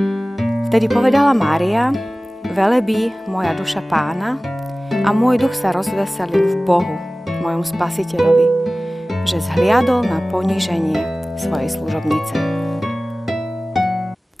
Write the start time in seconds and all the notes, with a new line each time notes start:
Already playing: G3 D4 D5
0.38 A#2
0.90 G#3 D4 C5
1.15 D5
1.41 A2 C#5
1.94 A3 E4
2.44 A3 E4
2.94 A3 E4
3.44 D3 F#4
3.95 A3 D4
4.44 C#3
4.91 G3 A3 A4
5.39 D3 B4
5.86 A3
6.33 F#3 G4
6.80 A3 A4
7.27 E3 C#5
7.73 A3
8.19 G3 B4
8.66 A3
9.10 F#2 A4
9.57 A3 B4
9.81 C#5
10.03 F#3 D5
10.49 A3
10.94 E2 E5
11.41 G3 B3
11.88 A2
12.11 C#5
12.34 E3 C#4 D5
12.82 A#2 C#5
13.28 E4 E5
13.76 F#3 F#5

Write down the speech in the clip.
Vtedy povedala Mária, velebí moja duša pána a môj duch sa rozveselil v Bohu, mojom spasiteľovi, že zhliadol na poníženie svojej služobnice.